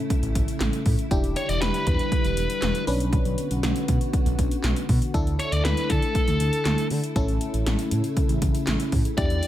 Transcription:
Already playing: string machine C#3 A3 E4, fm electric piano C#4 E4 A4
0.10 kick, closed hi-hat
0.23 analog synth bass A1, closed hi-hat
0.35 analog synth bass A1, kick, closed hi-hat
0.48 closed hi-hat
0.61 analog synth bass A1, snare, clap, closed hi-hat
0.73 closed hi-hat
0.86 analog synth bass A2, kick, open hi-hat
0.99 closed hi-hat
1.11 analog synth bass E1, string machine D3 G3, fm electric piano D4 E4 G4, kick, closed hi-hat
1.24 analog synth bass E1, closed hi-hat
1.36 lead electric guitar C#5, closed hi-hat
1.49 analog synth bass E1, lead electric guitar D5, closed hi-hat
1.61 analog synth bass E1, lead electric guitar B4, snare, closed hi-hat
1.74 closed hi-hat
1.87 analog synth bass E2, lead electric guitar B4, kick, closed hi-hat
1.99 closed hi-hat
2.12 kick, closed hi-hat
2.24 analog synth bass E1, closed hi-hat
2.37 analog synth bass E1, closed hi-hat
2.50 closed hi-hat
2.62 analog synth bass E1, snare, clap, closed hi-hat
2.75 closed hi-hat
2.87 analog synth bass B1, string machine D3 B3 F#4, fm electric piano C#4 D4 B4, open hi-hat
3.00 closed hi-hat
3.13 kick, closed hi-hat
3.25 analog synth bass B1, closed hi-hat
3.38 closed hi-hat
3.50 analog synth bass B1, closed hi-hat
3.63 analog synth bass B1, snare, closed hi-hat
3.76 closed hi-hat
3.88 analog synth bass B2, kick, closed hi-hat
4.01 closed hi-hat
4.13 kick, closed hi-hat
4.26 analog synth bass B1, closed hi-hat
4.39 analog synth bass B1, kick, closed hi-hat
4.51 closed hi-hat
4.64 analog synth bass B1, snare, clap, closed hi-hat
4.76 closed hi-hat
4.89 analog synth bass B2, kick, open hi-hat
5.02 closed hi-hat
5.14 analog synth bass D2, string machine D3 A3 E4, fm electric piano D4 E4 A4, kick, closed hi-hat
5.27 analog synth bass D2, closed hi-hat
5.39 lead electric guitar C#5, closed hi-hat
5.52 analog synth bass D2, lead electric guitar D5, closed hi-hat
5.65 analog synth bass D2, lead electric guitar B4, snare, closed hi-hat
5.77 closed hi-hat
5.90 analog synth bass D3, lead electric guitar A4, kick, closed hi-hat
6.02 closed hi-hat
6.15 kick, closed hi-hat
6.28 analog synth bass D2, closed hi-hat
6.40 analog synth bass D2, closed hi-hat
6.53 closed hi-hat
6.65 analog synth bass D2, snare, clap, closed hi-hat
6.78 closed hi-hat
6.90 analog synth bass D3, open hi-hat
7.04 closed hi-hat
7.16 analog synth bass A1, string machine C#3, fm electric piano C#4 E4 A4, kick, closed hi-hat
7.28 analog synth bass A1, closed hi-hat
7.41 closed hi-hat
7.54 analog synth bass A1, closed hi-hat
7.66 analog synth bass A1, snare, closed hi-hat
7.79 closed hi-hat
7.91 analog synth bass A2, closed hi-hat
8.04 closed hi-hat
8.17 kick, closed hi-hat
8.29 analog synth bass A1, closed hi-hat
8.42 analog synth bass A1, kick, closed hi-hat
8.55 closed hi-hat
8.67 analog synth bass A1, snare, clap, closed hi-hat
8.80 closed hi-hat
8.92 analog synth bass A2, kick, open hi-hat
9.05 closed hi-hat
9.18 analog synth bass E2, string machine D3 G3, fm electric piano D4 E4 G4, lead electric guitar D5, kick, closed hi-hat
9.30 analog synth bass E2, closed hi-hat
9.43 closed hi-hat

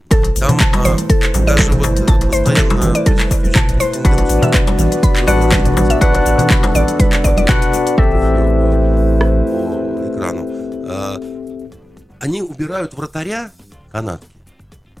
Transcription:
0.11 sub bass A1, analog synth pad A3 E4 B4 C5, synth pluck A4, kick, closed hi-hat, darbuka tek, shaker
0.23 closed hi-hat, muted conga, darbuka tek
0.36 sub bass G1, open hi-hat, shaker
0.48 closed hi-hat, darbuka dum, low conga, shaker
0.60 synth pluck A5, kick, clap, closed hi-hat, shaker
0.73 closed hi-hat, darbuka ka, darbuka tek, high conga
0.85 sub bass G1, synth pluck C5, open hi-hat, low conga, shaker
0.98 closed hi-hat, muted conga, shaker
1.10 synth pluck A4, kick, closed hi-hat, shaker
1.23 clap, closed hi-hat, shaker
1.34 sub bass A1, open hi-hat, darbuka ka, high conga, low conga, shaker
1.47 synth pluck D5, muted conga, shaker
1.59 synth pluck A4, kick, clap, closed hi-hat, high conga, darbuka tek, shaker
1.72 closed hi-hat, low conga, darbuka dum, shaker
1.83 sub bass G1, open hi-hat, muted conga, high conga, darbuka tek, shaker
1.97 closed hi-hat, high conga, shaker
2.08 sub bass A1, synth pluck A5, kick, closed hi-hat, darbuka tek, shaker
2.21 closed hi-hat, muted conga, darbuka tek
2.32 sub bass G1, synth pluck C5, open hi-hat, shaker
2.46 closed hi-hat, low conga, darbuka dum, shaker
2.57 synth pluck A4, kick, clap, closed hi-hat, shaker
2.70 closed hi-hat, darbuka ka, darbuka tek, high conga
2.81 sub bass G1, open hi-hat, low conga, shaker
2.95 synth pluck D5, closed hi-hat, muted conga, shaker
3.06 synth pluck A4, kick, closed hi-hat, high conga, shaker
3.20 clap, closed hi-hat, darbuka ka, shaker
3.31 kick, open hi-hat, darbuka ka, shaker
3.44 sub bass E1, muted conga, high conga, shaker
3.55 synth pluck A5, kick, clap, closed hi-hat, darbuka dum, shaker
3.69 sub bass A1, closed hi-hat, shaker
3.80 synth pluck C5, open hi-hat, muted conga, shaker
3.93 closed hi-hat, shaker
4.04 sub bass A1, analog synth pad B3 F#4 D5, tine electric piano D4 F#4 B4 F#5, synth pluck B4, kick, closed hi-hat, darbuka tek, shaker
4.18 closed hi-hat, muted conga, darbuka tek
4.29 sub bass A1, open hi-hat, shaker
4.42 synth pluck E5, closed hi-hat, darbuka dum, low conga, shaker
4.54 synth pluck B4, kick, clap, closed hi-hat, shaker
4.67 closed hi-hat, darbuka ka, high conga, darbuka tek
4.78 sub bass A1, open hi-hat, low conga, shaker
4.92 closed hi-hat, muted conga, shaker
5.03 synth pluck B5, kick, closed hi-hat, shaker
5.16 clap, closed hi-hat, shaker
5.27 sub bass A1, tine electric piano D4 F#4 B4 F#5, synth pluck D5, open hi-hat, darbuka ka, high conga, low conga, shaker
5.40 muted conga, shaker
5.51 synth pluck B4, kick, clap, closed hi-hat, high conga, darbuka tek, shaker
5.65 closed hi-hat, low conga, darbuka dum, shaker
5.77 sub bass A1, open hi-hat, muted conga, darbuka tek, high conga, shaker
5.90 synth pluck E5, closed hi-hat, high conga, shaker
6.01 sub bass A1, tine electric piano D4 F#4 B4 F#5, analog synth pad A4, synth pluck B4, kick, closed hi-hat, darbuka tek, shaker
6.13 closed hi-hat, muted conga, darbuka tek
6.26 sub bass A1, open hi-hat, shaker
6.38 closed hi-hat, darbuka dum, low conga, shaker
6.50 synth pluck B5, kick, clap, closed hi-hat, muted conga, shaker
6.63 closed hi-hat, darbuka ka, darbuka tek, high conga
6.74 sub bass A1, synth pluck D5, open hi-hat, low conga, shaker
6.88 closed hi-hat, muted conga, shaker
7.00 synth pluck B4, kick, closed hi-hat, high conga, shaker
7.13 clap, closed hi-hat, darbuka ka, shaker
7.24 sub bass A1, synth pluck D5, kick, open hi-hat, darbuka ka, shaker
7.37 sub bass E1, synth pluck D5, closed hi-hat, muted conga, high conga, shaker
7.48 tine electric piano D4 F#4 B4 F#5, synth pluck F#5, kick, clap, closed hi-hat, darbuka dum, shaker
7.62 closed hi-hat, shaker
7.73 open hi-hat, muted conga, shaker
7.87 closed hi-hat, shaker
7.97 sub bass A1, analog synth pad A3 E4 B4 C5, tine electric piano C4 G4 A4 E5, synth pluck A4, kick
9.21 cross-stick

